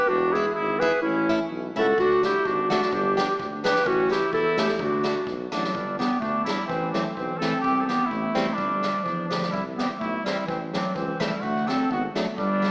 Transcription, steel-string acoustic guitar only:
0.35 0.45 G#3 medium
0.35 0.45 B3 soft
0.35 0.45 E4 medium
0.81 0.91 G#3 medium
0.81 0.91 B3 medium
0.81 0.92 E4 medium
1.29 1.39 A3 medium
1.29 1.39 C#4 medium
1.29 1.39 E4 medium
1.76 1.86 A3 medium
1.76 1.86 C#4 medium
1.76 1.86 E4 medium
2.23 2.33 A3 medium
2.23 2.33 D4 medium
2.23 2.33 F#4 medium
2.70 2.80 A3 medium
2.70 2.80 D4 medium
2.70 2.80 F#4 medium
3.17 3.27 B3 medium
3.17 3.27 D4 medium
3.17 3.27 G4 medium
3.64 3.74 B3 medium
3.64 3.74 D4 medium
3.64 3.74 G4 medium
4.09 4.20 A3 medium
4.09 4.20 C#4 medium
4.09 4.20 E4 medium
4.58 4.67 A3 medium
4.58 4.68 C#4 medium
4.58 4.67 E4 medium
5.04 5.14 A3 medium
5.04 5.14 D4 soft
5.04 5.14 F#4 medium
5.52 5.62 A3 loud
5.52 5.62 D4 medium
5.52 5.63 F#4 loud
5.99 6.09 G3 medium
5.99 6.10 B3 medium
5.99 6.10 D4 medium
6.46 6.57 G3 medium
6.46 6.57 B3 medium
6.46 6.57 D4 medium
6.94 7.05 E3 medium
6.94 7.05 A3 medium
6.94 7.05 C4 medium
7.42 7.52 E3 medium
7.42 7.52 A3 medium
7.42 7.52 C4 medium
7.89 7.99 E3 medium
7.89 7.99 G3 medium
7.89 7.99 C4 medium
8.35 8.45 E3 medium
8.35 8.46 G3 medium
8.35 8.46 C4 medium
8.83 8.93 D3 soft
8.83 8.94 G3 medium
8.83 8.93 B3 medium
9.31 9.41 D3 medium
9.31 9.41 G3 medium
9.31 9.41 B3 medium
9.80 9.89 E3 soft
9.80 9.90 G3 soft
9.80 9.90 C4 medium
10.26 10.36 E3 medium
10.26 10.36 G3 medium
10.26 10.37 C4 medium
10.74 10.84 E3 medium
10.74 10.84 A3 soft
10.74 10.84 C4 medium
11.20 11.31 E3 medium
11.20 11.31 A3 medium
11.20 11.31 C4 medium
11.67 11.78 F#3 medium
11.67 11.78 A3 soft
11.67 11.78 D4 medium
12.15 12.26 F#3 medium
12.15 12.26 A3 medium
12.15 12.26 D4 medium
12.62 12.70 G3 medium
12.62 12.70 B3 soft
12.62 12.70 D4 soft

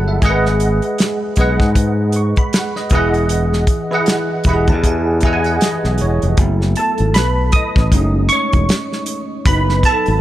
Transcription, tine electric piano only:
0.00 0.24 F#3 medium
0.00 0.24 E4 medium
0.00 0.23 G#4 medium
0.00 0.24 A4 medium
0.00 0.24 D#5 medium
0.00 0.24 F#5 medium
0.00 0.24 A5 medium
0.00 0.24 B5 medium
0.08 0.43 E5 medium
0.22 1.21 G#3 medium
0.22 1.22 G#4 medium
0.22 0.30 A#4 medium
0.22 1.23 D#5 medium
0.22 1.23 F#5 loud
0.30 1.25 B4 medium
1.37 2.68 G#3 medium
1.37 2.68 G#4 medium
1.37 2.69 B4 medium
1.37 2.16 D#5 medium
1.37 2.16 F#5 medium
2.16 2.36 C#6 medium
2.38 2.53 B5 medium
2.55 2.75 F#5 medium
2.76 2.93 D#5 medium
2.92 3.72 E3 loud
2.92 3.73 E4 medium
2.92 3.73 G#4 medium
2.92 3.74 D#5 medium
2.92 3.74 F#5 medium
3.91 4.37 E3 medium
3.91 4.38 E4 medium
3.91 4.38 G#4 medium
3.91 4.39 D#5 medium
3.91 4.39 F#5 medium
4.45 5.11 E3 medium
4.45 5.12 E4 medium
4.45 4.54 G4 medium
4.45 5.13 D#5 medium
4.45 5.13 F#5 medium
4.45 4.67 B5 medium
4.54 5.16 G#4 medium
4.69 4.84 A5 medium
4.86 5.21 G#5 medium
5.23 6.22 E3 medium
5.23 6.22 E4 medium
5.23 6.23 G#4 medium
5.23 5.62 D#5 medium
5.23 5.32 F#5 medium
5.23 5.32 G#5 medium
5.33 6.27 G#5 medium
5.46 5.61 F#5 medium
5.63 5.98 D#5 medium
6.01 6.36 C#5 medium
6.40 7.50 F#3 medium
6.40 7.50 A3 medium
6.40 7.50 B3 soft
6.40 7.50 E4 medium
6.77 7.13 A4 medium
6.77 7.16 A5 medium
7.14 7.52 B4 medium
7.14 7.54 B5 loud
7.53 8.27 D#5 medium
7.53 8.32 D#6 loud
7.93 9.42 G#3 medium
7.93 9.42 A3 medium
7.93 9.43 C#4 medium
7.93 9.43 D#4 medium
8.29 9.04 C#5 medium
8.29 9.02 C#6 medium
9.47 9.99 F#3 medium
9.47 9.99 B3 medium
9.47 10.00 D#4 medium
9.47 9.83 B4 medium
9.47 9.85 B5 loud
9.85 10.20 A4 medium
9.85 10.20 A5 loud

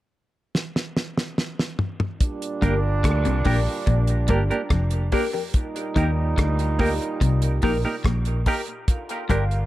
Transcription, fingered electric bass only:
2.63 3.02 G1 medium
3.05 3.24 D2 medium
3.27 3.46 C2 medium
3.46 3.66 A#1 medium
3.88 4.27 A#1 medium
4.30 4.50 G1 medium
4.71 5.11 F1 medium
5.97 6.36 D#2 medium
6.39 6.98 D2 medium
7.22 7.61 C2 medium
7.64 7.83 A#1 medium
8.05 8.45 A#1 medium
9.30 9.66 G1 medium

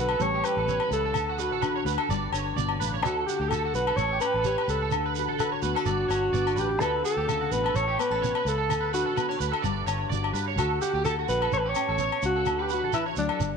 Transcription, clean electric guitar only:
0.10 0.32 A4 medium
0.34 0.56 G4 medium
0.58 0.67 A4 medium
0.69 0.80 C#5 medium
0.81 1.03 B4 medium
1.05 1.27 A4 medium
1.29 1.38 F#4 medium
1.40 1.51 B4 medium
1.52 1.62 A4 medium
1.62 1.74 B4 medium
1.76 1.85 C#5 medium
1.86 1.98 B4 medium
1.99 2.08 A4 medium
2.10 2.32 D5 medium
2.33 2.55 C#5 medium
2.57 2.79 D5 medium
2.80 2.92 B4 medium
2.94 3.03 C#5 medium
3.04 3.26 A4 medium
3.29 3.40 F#4 medium
3.41 3.51 G4 medium
3.53 3.64 A4 medium
3.65 3.86 F#4 medium
3.88 4.10 A4 medium
4.12 4.34 G4 medium
4.36 4.45 A4 medium
4.46 4.58 C#5 medium
4.59 4.81 B4 medium
4.82 5.04 A4 medium
5.06 5.14 B4 medium
5.16 5.28 B4 medium
5.29 5.39 A4 medium
5.39 5.51 B4 medium
5.52 5.62 C#5 medium
5.63 5.75 B4 medium
5.75 5.85 A4 medium
5.86 6.08 D5 medium
6.08 6.31 C#5 medium
6.33 6.55 D5 medium
6.56 6.69 B4 medium
6.69 muted clean electric guitar stroke medium
6.81 7.03 A4 medium
7.04 7.16 F#4 medium
7.17 7.27 G4 medium
7.28 7.40 A4 medium
7.41 7.63 F#4 medium
7.64 7.86 A4 medium
7.88 8.10 G4 medium
8.11 8.21 A4 medium
8.22 8.34 C#5 medium
8.35 8.57 B4 medium
8.58 8.81 A4 medium
8.80 8.91 B4 medium
8.93 9.05 B4 medium
9.06 9.16 A4 medium
9.16 9.28 B4 medium
9.29 9.38 C#5 medium
9.39 9.51 B4 medium
9.52 9.62 A4 medium
9.62 9.85 D5 medium
9.86 10.09 C#5 medium
10.09 10.32 D5 medium
10.33 10.46 B4 medium
10.48 10.57 C#5 medium
10.58 10.80 A4 medium
10.81 10.93 F#4 medium
10.94 11.04 G4 medium
11.05 11.17 A4 medium
11.19 11.41 F#4 medium
11.42 11.64 A4 medium
11.66 11.87 G4 medium
11.89 11.99 A4 medium
12.00 12.12 C#5 medium
12.36 12.58 A4 medium
12.59 12.69 B4 medium
12.70 12.82 B4 medium
12.84 12.93 A4 medium
12.94 13.06 B4 medium
13.06 13.16 C#5 medium
13.29 13.39 A4 medium
13.39 muted clean electric guitar stroke medium

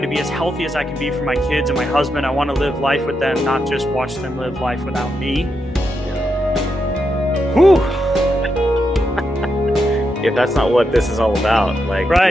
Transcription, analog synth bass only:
0.00 0.58 C#2 loud
0.56 1.32 G#1 medium
1.36 1.74 C#2 medium
1.76 2.14 C#2 medium
2.16 2.54 C#2 medium
2.56 3.78 D#2 loud
3.76 4.14 A#1 medium
4.17 4.54 C#2 loud
4.57 5.72 C#2 medium
5.76 6.92 F#1 loud
6.96 7.77 C#2 medium
7.76 8.14 F#1 medium
8.16 8.54 F#1 medium
8.57 8.94 B1 medium
8.96 10.12 C#2 loud
10.17 10.92 G#1 medium
10.96 12.12 C#2 loud

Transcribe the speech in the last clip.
to be as healthy as I can be for my kids and my husband. I want to live life with them, not just watch them live life without me. Yeah. Whew. if that's not what this is all about, like, right.